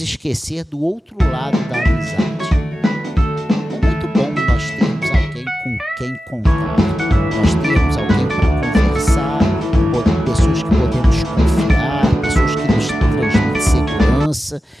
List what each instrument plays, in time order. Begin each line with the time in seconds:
1.19 steel-string acoustic guitar A2 E3 A3 C#4 E4, clean electric guitar A2 E3 A4, kick, closed hi-hat
1.40 steel-string acoustic guitar A3 C#4 E4
1.52 clean electric guitar A2 F#3, steel-string acoustic guitar E3 A3 C#4 E4, snare, closed hi-hat
1.73 clean electric guitar A2 F#3 E5, steel-string acoustic guitar A3 C#4 E4, closed hi-hat
1.84 steel-string acoustic guitar A2 E3 A3 C#4 E4, clean electric guitar A2 E3, kick, closed hi-hat
2.05 steel-string acoustic guitar A3 C#4 E4, closed hi-hat
2.17 clean electric guitar A2 F#3, steel-string acoustic guitar E3 A3 C#4 E4, snare, closed hi-hat
2.37 clean electric guitar A2 F#3 C#5, steel-string acoustic guitar A3 C#4 E4, closed hi-hat
2.50 steel-string acoustic guitar D3 A3 D4 F#4, clean electric guitar D3 A3 D5, kick, closed hi-hat
2.71 steel-string acoustic guitar A3 D4 F#4, clean electric guitar C#5
2.82 steel-string acoustic guitar D3 A3 D4 F#4, clean electric guitar D3 B3 B4, snare, closed hi-hat
3.04 clean electric guitar D3 B3, steel-string acoustic guitar A3 D4 F#4, closed hi-hat
3.16 steel-string acoustic guitar D3 A3 D4 F#4, clean electric guitar D3 A3 A4, kick, closed hi-hat
3.36 steel-string acoustic guitar A3 D4 F#4, closed hi-hat
3.49 steel-string acoustic guitar D3 A3 D4 F#4, clean electric guitar D3 B3, snare, closed hi-hat
3.70 clean electric guitar D3 B3, steel-string acoustic guitar A3 D4 F#4, closed hi-hat
3.82 steel-string acoustic guitar A2 E3 A3 C#4 E4, clean electric guitar A2 E3 A4, kick, closed hi-hat
4.02 steel-string acoustic guitar A3 C#4 E4
4.15 clean electric guitar A2 F#3, steel-string acoustic guitar E3 A3 C#4 E4, snare, closed hi-hat
4.35 clean electric guitar A2 F#3 E5, steel-string acoustic guitar A3 C#4 E4, closed hi-hat
4.48 steel-string acoustic guitar A2 E3 A3 C#4 E4, clean electric guitar A2 E3, kick, closed hi-hat
4.68 steel-string acoustic guitar A3 C#4 E4, closed hi-hat
4.80 clean electric guitar A2 F#3, steel-string acoustic guitar E3 A3 C#4 E4, snare, closed hi-hat
5.01 clean electric guitar A2 F#3 C#5, steel-string acoustic guitar A3 C#4 E4, closed hi-hat
5.14 clean electric guitar E5, kick, crash
5.35 clean electric guitar C#5
5.47 clean electric guitar F#5
5.80 clean electric guitar E5
6.44 upright bass A1, steel-string acoustic guitar A2 E3 A3 C#4 E4, clean electric guitar A2 E3 C#5, kick, closed hi-hat
6.65 upright bass D2, clean electric guitar A2 E3, steel-string acoustic guitar A3 C#4 E4
6.77 upright bass F#2, steel-string acoustic guitar A2 E3 A3 C#4 E4, clean electric guitar A2 F#3, snare, closed hi-hat
6.98 clean electric guitar A2 E3 F#5, steel-string acoustic guitar A3 C#4 E4, muted upright bass stroke, closed hi-hat
7.10 upright bass G2, clean electric guitar A2 E3 E5, steel-string acoustic guitar E3 A3 C#4 E4, kick, closed hi-hat
7.31 clean electric guitar A2 E3, steel-string acoustic guitar A3 C#4 E4, muted upright bass stroke, closed hi-hat
7.43 upright bass E2, steel-string acoustic guitar A2 E3 A3 C#4 E4, clean electric guitar A2 F#3, snare, closed hi-hat
7.63 clean electric guitar A2 E3 D5, steel-string acoustic guitar A3 C#4 E4, closed hi-hat
7.70 clean electric guitar E5
7.75 upright bass D2, steel-string acoustic guitar D3 A3 D4 F#4, clean electric guitar D3 A3 D5, kick, closed hi-hat
7.96 clean electric guitar D3 A3 C#5, steel-string acoustic guitar A3 D4 F#4, muted upright bass stroke
8.08 upright bass G2, steel-string acoustic guitar D3 A3 D4 F#4, clean electric guitar D3 B3 B4, snare, closed hi-hat
8.29 clean electric guitar D3 A3 D5, steel-string acoustic guitar A3 D4 F#4, muted upright bass stroke, closed hi-hat
8.42 upright bass D2, steel-string acoustic guitar D3 A3 D4 F#4, clean electric guitar D3 A3, kick, closed hi-hat
8.62 clean electric guitar D3 A3 C#5, steel-string acoustic guitar A3 D4 F#4, muted upright bass stroke, closed hi-hat
8.74 upright bass B1, steel-string acoustic guitar D3 A3 D4 F#4, clean electric guitar D3 B3 D5, snare, closed hi-hat
8.95 clean electric guitar D3 A3 A4, steel-string acoustic guitar A3 D4 F#4, muted upright bass stroke, closed hi-hat
9.07 steel-string acoustic guitar A2 E3 A3 C#4 E4, clean electric guitar A2 E3 A4, kick, closed hi-hat
9.28 upright bass D2, clean electric guitar A2 E3, steel-string acoustic guitar A3 C#4 E4
9.40 upright bass F#2, steel-string acoustic guitar A2 E3 A3 C#4 E4, clean electric guitar A2 F#3, snare, closed hi-hat
9.60 clean electric guitar A2 E3, steel-string acoustic guitar A3 C#4 E4, muted upright bass stroke, closed hi-hat
9.72 upright bass G2, clean electric guitar A2 E3, steel-string acoustic guitar E3 A3 C#4 E4, kick, closed hi-hat
9.93 clean electric guitar A2 E3, steel-string acoustic guitar A3 C#4 E4, muted upright bass stroke, closed hi-hat
10.05 upright bass E2, steel-string acoustic guitar A2 E3 A3 C#4 E4, clean electric guitar A2 F#3, snare, closed hi-hat
10.25 clean electric guitar A2 E3, steel-string acoustic guitar A3 C#4 E4, muted upright bass stroke, closed hi-hat
10.38 upright bass E2, steel-string acoustic guitar A2 E3 A3 C#4 E4, clean electric guitar A2 E3, kick, closed hi-hat
10.58 clean electric guitar A2 E3, steel-string acoustic guitar A3 C#4 E4, muted upright bass stroke
10.70 upright bass D2, steel-string acoustic guitar A2 E3 A3 C#4 E4, clean electric guitar A2 F#3, snare, closed hi-hat
10.91 clean electric guitar A2 E3, steel-string acoustic guitar A3 C#4 E4, closed hi-hat
11.03 upright bass A1, clean electric guitar A2 E3, steel-string acoustic guitar E3 A3 C#4 E4, kick, closed hi-hat
11.24 clean electric guitar A2 E3, steel-string acoustic guitar A3 C#4 E4, closed hi-hat
11.36 upright bass C#2, steel-string acoustic guitar A2 E3 A3 C#4 E4, clean electric guitar A2 F#3, snare
11.57 clean electric guitar A2 E3, steel-string acoustic guitar A3 C#4 E4, snare
11.70 steel-string acoustic guitar D3 A3 F#4, clean electric guitar D3 A3 D5, kick, closed hi-hat
11.90 upright bass G2, clean electric guitar D3 A3, steel-string acoustic guitar A3 D4 F#4
12.02 upright bass B2, steel-string acoustic guitar D3 A3 D4 F#4, clean electric guitar D3 B3, snare, closed hi-hat
12.23 clean electric guitar D3 A3 F#5, steel-string acoustic guitar A3 D4 F#4, muted upright bass stroke, closed hi-hat
12.35 upright bass B2, clean electric guitar D3 A3 E5, steel-string acoustic guitar D3 A3 D4 F#4, kick, closed hi-hat
12.56 clean electric guitar D3 A3, steel-string acoustic guitar A3 D4 F#4, muted upright bass stroke, closed hi-hat
12.68 upright bass A2, clean electric guitar D3 B3, steel-string acoustic guitar D3 A3 D4 F#4, snare, closed hi-hat
12.88 clean electric guitar D3 A3 D5, steel-string acoustic guitar A3 D4 F#4, muted upright bass stroke, closed hi-hat
13.01 upright bass A2, steel-string acoustic guitar D3 A3 D4 F#4, clean electric guitar D3 A3, kick, closed hi-hat
13.21 clean electric guitar D3 A3 C#5, steel-string acoustic guitar A3 D4 F#4, muted upright bass stroke
13.32 upright bass G2, steel-string acoustic guitar D3 A3 D4 F#4, clean electric guitar D3 B3 B4, snare, closed hi-hat
13.54 clean electric guitar D3 A3 D5, steel-string acoustic guitar A3 D4 F#4, muted upright bass stroke, closed hi-hat
13.66 upright bass D2, steel-string acoustic guitar D3 A3 D4 F#4, clean electric guitar D3 A3, kick, closed hi-hat
13.87 clean electric guitar D3 A3 C#5, steel-string acoustic guitar A3 D4 F#4, closed hi-hat
13.99 upright bass B1, steel-string acoustic guitar D3 A3 D4 F#4, clean electric guitar D3 B3 D5, snare, closed hi-hat
14.19 clean electric guitar D3 A3 A4, steel-string acoustic guitar A3 D4 F#4, closed hi-hat